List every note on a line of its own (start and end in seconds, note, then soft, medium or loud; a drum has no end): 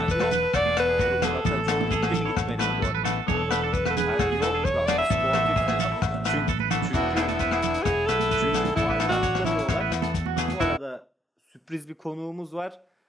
0.00 0.45 E1 loud
0.00 0.12 D4 soft
0.00 0.11 A4 medium
0.00 0.19 A4 medium
0.08 0.56 B4 medium
0.08 kick medium
0.08 shekere medium
0.20 0.31 A4 medium
0.20 cross-stick medium
0.20 high conga medium
0.20 low agogo medium
0.31 0.53 B4 medium
0.31 closed hi-hat soft
0.31 low conga medium
0.31 shekere medium
0.43 0.56 A4 soft
0.53 1.36 E1 medium
0.53 0.65 A4 medium
0.53 0.77 D5 loud
0.53 kick medium
0.53 cross-stick medium
0.53 low agogo medium
0.53 shekere medium
0.66 0.76 G#4 medium
0.66 high conga medium
0.77 0.89 B3 medium
0.77 0.88 A4 medium
0.77 0.87 A4 medium
0.77 1.26 B4 loud
0.77 cross-stick medium
0.77 closed hi-hat soft
0.77 low agogo medium
0.88 1.00 G#4 medium
0.88 1.02 A4 medium
0.88 muted clean electric guitar stroke soft
0.99 1.22 F#4 medium
0.99 kick medium
0.99 shekere medium
1.22 1.37 B3 medium
1.22 1.37 D4 medium
1.22 1.44 G#4 medium
1.22 1.38 A4 medium
1.22 3.06 A4 medium
1.22 cross-stick medium
1.22 closed hi-hat medium
1.22 low conga medium
1.22 low agogo medium
1.22 shekere medium
1.45 2.27 A1 loud
1.45 1.59 E3 medium
1.45 1.60 B3 medium
1.45 1.60 E4 medium
1.45 1.67 A4 medium
1.45 1.60 A4 medium
1.45 kick medium
1.45 low conga medium
1.45 shekere loud
1.67 1.79 E3 medium
1.67 1.79 B3 medium
1.67 1.79 E4 medium
1.67 1.90 A4 medium
1.67 1.77 A4 medium
1.67 cross-stick medium
1.67 closed hi-hat medium
1.67 low agogo medium
1.67 shekere medium
1.79 1.94 B3 medium
1.79 1.93 E4 medium
1.79 1.93 A4 medium
1.79 high conga medium
1.91 2.02 G#4 medium
1.91 kick medium
1.91 shekere medium
2.03 2.14 G#4 medium
2.03 cross-stick medium
2.03 high conga medium
2.03 low agogo medium
2.14 closed hi-hat soft
2.14 low conga medium
2.14 shekere medium
2.25 2.40 B3 soft
2.25 2.39 E4 soft
2.25 2.39 A4 medium
2.25 2.47 C#5 medium
2.36 3.19 A1 medium
2.36 kick medium
2.36 cross-stick medium
2.36 low agogo medium
2.36 shekere medium
2.49 high conga medium
2.59 2.71 E3 medium
2.59 2.71 B3 medium
2.59 2.71 E4 medium
2.59 2.69 A4 medium
2.59 2.81 B4 medium
2.59 cross-stick medium
2.59 closed hi-hat soft
2.59 low agogo medium
2.59 shekere medium
2.70 2.85 B3 medium
2.70 2.85 E4 medium
2.70 2.84 A4 medium
2.82 2.94 A4 medium
2.82 kick medium
2.82 shekere medium
2.95 3.04 B4 medium
3.03 3.18 E3 medium
3.03 3.19 B3 medium
3.03 3.19 E4 medium
3.03 3.27 A4 medium
3.03 3.20 A4 medium
3.03 closed hi-hat soft
3.03 low conga medium
3.03 low agogo medium
3.03 shekere medium
3.27 4.10 E1 loud
3.27 3.41 B3 medium
3.27 3.42 D4 medium
3.27 3.74 A4 medium
3.27 3.42 A4 medium
3.27 3.50 C#5 medium
3.27 kick medium
3.27 low conga medium
3.27 shekere medium
3.50 3.62 B3 medium
3.50 3.63 D4 medium
3.50 3.61 A4 medium
3.50 3.62 B4 medium
3.50 cross-stick medium
3.50 closed hi-hat medium
3.50 low agogo medium
3.50 shekere medium
3.62 3.77 D4 soft
3.62 3.76 A4 medium
3.62 3.85 A4 medium
3.73 3.89 B4 medium
3.73 kick medium
3.73 shekere medium
3.85 3.96 B4 medium
3.85 cross-stick medium
3.85 high conga medium
3.85 low agogo medium
3.90 3.98 A4 medium
3.96 4.43 G#4 loud
3.96 4.19 B4 medium
3.96 closed hi-hat soft
3.96 low conga medium
3.96 shekere medium
4.08 4.23 D4 soft
4.08 4.22 A4 medium
4.19 5.01 E1 medium
4.19 4.31 A4 medium
4.19 kick medium
4.19 cross-stick medium
4.19 low agogo medium
4.19 shekere medium
4.32 4.42 G#4 medium
4.32 high conga medium
4.41 4.54 B3 medium
4.41 4.54 D4 medium
4.41 4.66 A4 medium
4.41 4.54 A4 medium
4.41 4.52 A4 medium
4.41 cross-stick medium
4.41 closed hi-hat soft
4.41 low agogo medium
4.41 shekere medium
4.53 4.68 D4 soft
4.53 4.65 G#4 medium
4.53 4.67 A4 medium
4.64 4.88 C#5 medium
4.64 kick medium
4.64 shekere medium
4.86 5.02 B3 medium
4.86 5.02 D4 medium
4.86 5.10 G#4 medium
4.86 5.03 A4 medium
4.86 4.98 D5 medium
4.86 cross-stick medium
4.86 closed hi-hat medium
4.86 low conga medium
4.86 low agogo medium
4.86 shekere medium
4.98 6.43 E5 loud
5.10 5.93 A1 loud
5.10 5.24 E3 medium
5.10 5.25 B3 medium
5.10 5.25 E4 medium
5.10 5.32 A4 loud
5.10 5.25 A4 medium
5.10 kick medium
5.10 low conga medium
5.10 shekere medium
5.33 5.45 E3 medium
5.33 5.45 B3 medium
5.33 5.46 E4 medium
5.33 5.55 A4 medium
5.33 5.45 A4 medium
5.33 cross-stick medium
5.33 closed hi-hat soft
5.33 low conga medium
5.33 low agogo medium
5.45 5.60 B3 soft
5.45 5.59 A4 medium
5.45 muted clean electric guitar stroke medium
5.45 high conga medium
5.56 5.68 G#4 medium
5.56 kick medium
5.56 shekere medium
5.68 5.79 G#4 medium
5.68 cross-stick medium
5.68 high conga medium
5.68 low agogo medium
5.79 5.91 A4 medium
5.79 closed hi-hat soft
5.79 low conga medium
5.79 shekere medium
5.91 6.05 E4 medium
5.91 6.05 A4 medium
5.91 muted clean electric guitar stroke medium
6.02 6.84 A1 medium
6.02 kick medium
6.02 cross-stick medium
6.02 low agogo medium
6.02 shekere medium
6.14 high conga medium
6.25 6.37 E3 medium
6.25 6.37 E4 medium
6.25 6.36 A4 medium
6.25 6.47 B4 medium
6.25 cross-stick medium
6.25 closed hi-hat soft
6.25 low agogo medium
6.25 shekere medium
6.36 6.51 B3 medium
6.36 6.51 E4 medium
6.36 6.50 A4 medium
6.36 high conga medium
6.47 6.60 A4 medium
6.47 kick medium
6.47 high conga medium
6.47 shekere medium
6.59 6.70 B4 medium
6.59 high conga medium
6.70 6.85 E3 medium
6.70 6.85 B3 medium
6.70 6.86 E4 medium
6.70 6.93 A4 medium
6.70 6.86 A4 medium
6.70 closed hi-hat medium
6.70 low conga medium
6.70 low agogo medium
6.70 shekere medium
6.82 low conga medium
6.93 7.76 E1 medium
6.93 7.07 B3 medium
6.93 7.16 B3 medium
6.93 7.08 D4 medium
6.93 7.15 E4 medium
6.93 7.16 F#4 medium
6.93 7.08 A4 medium
6.93 kick medium
6.93 crash medium
6.93 shekere medium
7.15 7.28 B3 soft
7.15 7.86 B3 medium
7.15 7.29 D4 medium
7.15 7.84 E4 medium
7.15 7.28 G#4 medium
7.15 7.26 A4 medium
7.15 cross-stick medium
7.15 closed hi-hat medium
7.15 low agogo medium
7.15 shekere medium
7.28 7.43 D4 soft
7.28 7.41 A4 medium
7.28 7.39 A4 medium
7.28 closed hi-hat soft
7.28 high conga medium
7.39 7.51 B4 medium
7.39 kick medium
7.39 closed hi-hat soft
7.39 shekere medium
7.51 7.62 G#4 medium
7.51 cross-stick medium
7.51 low agogo medium
7.62 7.76 B3 medium
7.62 7.77 D4 medium
7.62 7.77 A4 medium
7.62 muted clean electric guitar stroke medium
7.62 closed hi-hat soft
7.62 low conga medium
7.62 shekere medium
7.74 closed hi-hat soft
7.83 8.06 E1 medium
7.83 8.07 E4 medium
7.83 8.08 G#4 medium
7.83 8.07 C#5 medium
7.83 kick medium
7.83 cross-stick medium
7.83 closed hi-hat soft
7.83 low agogo medium
7.83 shekere medium
8.06 8.70 B1 medium
8.06 8.75 E4 medium
8.06 8.75 A4 loud
8.06 8.30 B4 medium
8.06 cross-stick medium
8.06 closed hi-hat medium
8.06 low agogo medium
8.06 shekere medium
8.20 8.33 A4 soft
8.20 closed hi-hat medium
8.20 high conga medium
8.31 8.53 B4 medium
8.31 kick medium
8.31 closed hi-hat medium
8.31 shekere medium
8.42 high conga medium
8.53 8.68 B3 medium
8.53 8.68 D4 medium
8.53 8.77 G#4 medium
8.53 cross-stick medium
8.53 closed hi-hat soft
8.53 low conga medium
8.53 low agogo medium
8.53 shekere medium
8.65 closed hi-hat soft
8.65 high conga medium
8.76 9.59 A1 medium
8.76 8.91 E3 medium
8.76 9.09 B3 medium
8.76 8.91 B3 medium
8.76 9.08 E4 medium
8.76 8.91 E4 medium
8.76 8.88 A4 medium
8.76 8.91 A4 medium
8.76 kick medium
8.76 closed hi-hat soft
8.76 shekere medium
8.89 9.00 B4 medium
8.89 kick medium
8.99 9.11 E3 soft
8.99 9.12 B3 medium
8.99 9.12 E4 medium
8.99 9.22 A4 medium
8.99 9.10 A4 soft
8.99 cross-stick medium
8.99 closed hi-hat soft
8.99 low agogo medium
8.99 shekere medium
9.09 9.43 D4 medium
9.09 9.42 F#4 medium
9.09 9.25 A4 medium
9.09 closed hi-hat soft
9.09 high conga medium
9.13 9.26 B3 soft
9.23 9.45 C#5 medium
9.23 kick medium
9.23 closed hi-hat soft
9.23 shekere medium
9.35 cross-stick medium
9.35 low agogo medium
9.44 9.59 E3 medium
9.44 9.60 B3 medium
9.44 9.67 C#4 medium
9.44 9.67 E4 medium
9.44 9.60 E4 medium
9.44 9.60 A4 medium
9.44 closed hi-hat soft
9.44 low conga medium
9.44 shekere medium
9.59 closed hi-hat soft
9.68 9.89 A1 loud
9.68 10.12 B3 medium
9.68 10.12 E4 medium
9.68 9.80 C#5 medium
9.68 kick medium
9.68 cross-stick medium
9.68 closed hi-hat soft
9.68 low agogo medium
9.68 shekere medium
9.80 9.91 B4 medium
9.90 10.53 E2 medium
9.90 cross-stick medium
9.90 closed hi-hat soft
9.90 low agogo medium
9.90 shekere medium
10.02 10.17 B3 soft
10.02 10.17 E4 soft
10.02 10.16 A4 soft
10.02 10.25 A4 medium
10.02 closed hi-hat soft
10.02 high conga medium
10.14 kick medium
10.14 closed hi-hat soft
10.14 shekere medium
10.26 10.37 F#4 medium
10.26 high conga medium
10.36 10.51 E3 medium
10.36 10.51 B3 medium
10.36 10.52 E4 medium
10.36 10.60 G#4 medium
10.36 10.52 A4 medium
10.36 closed hi-hat soft
10.36 low conga medium
10.36 low agogo medium
10.36 shekere medium
10.48 closed hi-hat soft
10.48 high conga medium
10.60 10.78 E1 medium
10.60 10.74 B3 medium
10.60 10.78 B3 medium
10.60 10.75 D4 medium
10.60 10.78 E4 medium
10.60 10.78 F#4 medium
10.60 10.75 A4 medium
10.60 kick medium
10.60 closed hi-hat soft
10.60 shekere medium